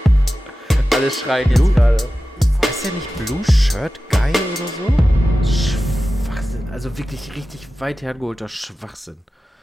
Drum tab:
HH |--x---x---x---x-|--x---x---x---x-|--x---x---xx----|----------------|
SD |------o-o-------|--------o-------|------o-o-------|----------------|
BD |o-----o------oo-|o-----o---------|o-----o------oo-|----------------|

HH |----------------|
SD |----------------|
BD |----------------|